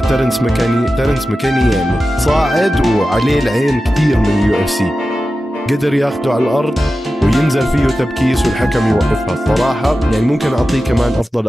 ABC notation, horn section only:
X:1
M:4/4
L:1/16
Q:"Swing 16ths" 1/4=107
K:Dm
V:1 name="Horn section"
[A,CEG] z2 [A,CEG] [A,CEG] z2 [A,CEG] z8 | [B,DFA] z2 [B,DFA] [B,DFA] z2 [B,DFA] z6 [B,DFA] z | [B,DFA] z2 [B,DFA] [B,DFA] z2 [B,DFA] z4 z [B,DFA] z2 | [DEFc] z2 [DEFc] [DEFc] z2 [DEFc] z6 [DEFc] z |
[DEFc] z2 [DEFc] [DEFc] z2 [DEFc] z8 |]